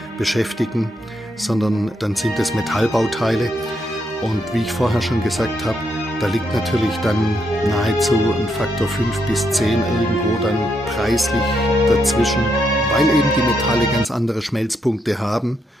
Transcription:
Already playing: D#2 G3 D#4
0.60 A#4 D#5 G5
0.97 A#1 A#3
1.36 G#3
1.74 G3 A#4 D#5 G5
2.12 D#2 A#3 D#5 G5 A#5
2.33 G5
2.54 A#5
2.73 D#6
2.90 G4 A#5
3.12 G5
3.29 D#5
3.47 G5
3.66 A#5
3.83 D#6
4.00 A#5
4.18 G5
4.32 F1 F2 F4 D5
4.52 F5
4.67 G#5
4.71 C5
4.86 A#5
5.03 D5 G#5
5.23 F5
5.37 D#2 D#4 D#5 G5
5.54 G5
5.72 F5 A#5
5.89 D#6
6.07 G5 A#5
6.27 G5
6.42 F1 F2 C4 D#5 C6
6.62 F5
6.83 G#5
7.01 C6
7.18 G#4 G#5
7.37 F5
7.52 D#5 F5
7.70 F5
7.86 G#5
8.03 C6
8.18 G#5
8.35 F5
8.49 G1 G2 G4 E5 A#5
8.67 G5
8.84 A#5
9.03 C6
9.19 A#5
9.36 G5
9.52 F1 F2 F4 D5 D#5 G#5
9.70 F5
9.85 C5 G#5
10.05 C6
10.19 C#5 G#5
10.36 F5
10.52 C#2 G#4 F5 G#5
10.85 A#4
10.94 G#4
11.03 G4
11.11 G#4
11.20 C5
11.52 A#4
12.04 G#4
12.20 C5
12.53 C#5 D#5 G5 A#5
13.22 C5
13.57 A#4

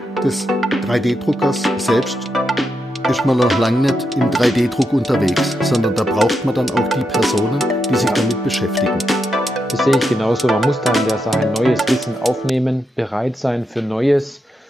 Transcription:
Already playing: G3 E4 A4 D5 F#5
0.16 G3 B3 F#4 A4, closed hi-hat
0.40 closed hi-hat
0.49 G3 B3 F#4 A4
0.63 closed hi-hat, high woodblock
0.72 snare
0.86 closed hi-hat
1.09 closed hi-hat
1.33 closed hi-hat
1.42 G3 B3 F#4 A4
1.56 closed hi-hat
1.65 G3 B3 F#4 A4, snare
1.79 closed hi-hat
1.88 C3 C4 E4 B4 D5
2.02 closed hi-hat
2.26 closed hi-hat
2.35 C4 E4 B4 D5
2.49 closed hi-hat, high woodblock
2.58 snare
2.95 closed hi-hat
3.05 C4 E4 B4 D5, high woodblock
3.19 closed hi-hat, high woodblock
3.42 C4 E4 B4 D5, closed hi-hat
3.51 C4 E4 B4 E5, snare
3.65 closed hi-hat
3.88 D3 F#3 C#4 E4, closed hi-hat
4.12 closed hi-hat
4.21 D3 F#3 C#4 E4
4.35 closed hi-hat, high woodblock
4.44 snare
4.58 closed hi-hat
4.82 closed hi-hat
5.05 closed hi-hat
5.14 D3 F#3 C#4 E4
5.28 closed hi-hat
5.37 D3 F#3 C#4 E4, snare
5.52 closed hi-hat
5.60 D3 F#3 C#4 E4
5.75 closed hi-hat
5.84 G3 B4
5.98 closed hi-hat
6.07 G3 B3 F#4 A4
6.21 B4, closed hi-hat, high woodblock
6.30 snare
6.68 closed hi-hat
6.77 G3 B3 F#4 A4, high woodblock
6.91 B4, closed hi-hat, high woodblock
7.14 G3 B3 F#4 A4, closed hi-hat
7.23 G3 B3 F#4 B4, snare
7.38 closed hi-hat
7.61 G3 B3 F#4 A4, closed hi-hat
7.70 D5
7.84 closed hi-hat
7.93 G3 B3 F#4 A4
8.07 D5, closed hi-hat, high woodblock
8.16 snare
8.31 closed hi-hat
8.54 closed hi-hat
8.77 D5, closed hi-hat
8.86 G3 B3 F#4 A4
9.00 closed hi-hat
9.09 G3 B3 F#4 A4, snare
9.24 closed hi-hat
9.33 C3 C4 E4 B4 D5
9.47 closed hi-hat
9.56 B4
9.70 closed hi-hat
9.79 C4 E4 B4 D5
9.93 B4, closed hi-hat, high woodblock
10.02 snare
10.40 closed hi-hat
10.49 C4 E4 B4 D5, high woodblock
10.63 B4, closed hi-hat, high woodblock
10.86 C4 E4 B4 D5, closed hi-hat
10.95 C4 E4 B4 E5, snare
11.09 closed hi-hat
11.33 D3 F#3 C#4 E4, closed hi-hat
11.42 C#5
11.56 closed hi-hat
11.65 D3 F#3 C#4 E4
11.79 C#5, closed hi-hat, high woodblock
11.88 snare
12.03 closed hi-hat
12.26 closed hi-hat

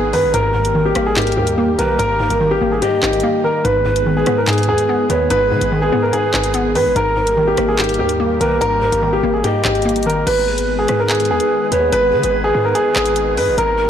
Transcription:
Already playing: G#1 G#2 D#3 G#3 B3 G#4 B4
0.13 G#2 D#3 B4, open hi-hat
0.23 G#1
0.34 G#1 G#2 G3 A#3 G4 A#4, closed hi-hat
0.54 G#2 A#4
0.65 closed hi-hat
0.75 D#3
0.86 G4
0.95 G#1 A#3, cross-stick, closed hi-hat
1.06 G#4
1.17 G#2 G4, clap, closed hi-hat
1.22 closed hi-hat
1.27 closed hi-hat
1.32 closed hi-hat
1.37 D#2 G#2 G4
1.47 closed hi-hat
1.58 A#3
1.79 B1 D#3 A#4 B4, closed hi-hat
1.99 G#1 G#2 A#4, closed hi-hat
2.20 G1 G#2 A#4
2.30 G#1, closed hi-hat
2.40 D#3
2.51 G4
2.61 G#1 A#3
2.72 G#4
2.82 G#2 G4 D#5, closed hi-hat
3.03 G#1 G#2 G4, cross-stick, clap
3.13 closed hi-hat
3.20 A#3, closed hi-hat
3.44 D#3 A#4
3.65 G#1 G#2 G#3 B3 G#4 B4, closed hi-hat
3.86 G#2 B4
3.96 closed hi-hat
4.06 D#3
4.17 G#4
4.26 G#2 B3, cross-stick, closed hi-hat
4.38 A#4
4.47 G#2 G#4, clap, closed hi-hat
4.53 closed hi-hat
4.58 closed hi-hat
4.63 closed hi-hat
4.68 D#2 G#2 G#4
4.78 closed hi-hat
4.89 B3
5.10 D#2 D#3 B4 C#5, closed hi-hat
5.30 G#1 G#2 B4, closed hi-hat
5.51 G#2 D#3 B4
5.61 G#1, closed hi-hat
5.72 D#3
5.82 G#4
5.92 G#2 B3
6.03 A#4
6.13 G#2 G#4, closed hi-hat
6.34 G#1 G#2 G#4, cross-stick, clap
6.44 closed hi-hat
6.54 B3, closed hi-hat
6.75 G#2 D#3 B4, open hi-hat
6.85 G#1
6.96 G#1 G#2 D#3 G3 A#3 G4 A#4, closed hi-hat
7.16 G#2 A#4
7.27 closed hi-hat
7.37 D#3
7.48 G4
7.57 G#1 A#3, cross-stick, closed hi-hat
7.69 G#4
7.79 G#2 G4, clap, closed hi-hat
7.84 closed hi-hat
7.89 closed hi-hat
7.94 closed hi-hat
7.99 D#2 G#2 G4
8.09 closed hi-hat
8.20 A#3
8.41 B1 D#3 A#4 B4, closed hi-hat
8.61 G#1 G#2 A#4, closed hi-hat
8.82 G1 G#2 A#4
8.92 G#1, closed hi-hat
9.03 D#3
9.13 G4
9.23 G#1 A#3
9.34 G#4
9.44 G#2 G4 D#5, closed hi-hat
9.65 G#1 G#2 G4, cross-stick, clap
9.75 closed hi-hat
9.82 A#3, closed hi-hat
9.89 closed hi-hat
9.96 closed hi-hat
10.03 D#3 A#4, closed hi-hat
10.10 closed hi-hat
10.27 G#1 D#3 G#3 B3 G#4 B4, closed hi-hat, crash
10.48 B4
10.58 closed hi-hat
10.79 G#4
10.88 G#2, cross-stick, closed hi-hat
11.00 A#4
11.09 G#4, clap, closed hi-hat
11.15 closed hi-hat
11.20 closed hi-hat
11.25 closed hi-hat
11.30 D#2 G#4
11.40 closed hi-hat
11.72 D#2 B4 C#5, closed hi-hat
11.92 G#1 B4, closed hi-hat
12.13 D#3 B4
12.23 G#1, closed hi-hat
12.44 G#4
12.54 G#2
12.65 A#4
12.75 G#4, closed hi-hat
12.96 G#1 G#4, cross-stick, clap
13.06 closed hi-hat
13.16 closed hi-hat
13.37 G#2 B4, open hi-hat
13.48 G#1
13.58 G#1 G3 A#3 G4 A#4, closed hi-hat
13.78 A#4

